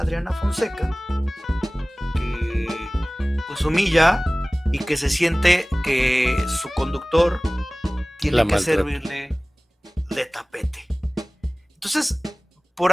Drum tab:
CC |----------------|----------------|----------------|x-------------x-|
HH |xxxx-xxxxxxx-xox|xxxx-xxxxxxx-xox|xxxx-xxxxxxx-xox|----------------|
SD |----o-----o-o---|----o-----o-o---|----o-----o-o---|o--o--o-o--o----|
BD |o-oo--o----o----|o-oo--o----o----|o-oo--o----o----|o--o--o-o--o--o-|

CC |----------------|----------------|
HH |xxxx-xxxxxxx-xxx|xxxx-xxxxxxx-xxx|
SD |----o-----o-o---|----o-----o-o---|
BD |o-oo--o----o----|o-oo--o----o----|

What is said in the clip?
Adriana Fonseca, que pues humilla y que se siente que su conductor tiene que servirle de tapete. Entonces, por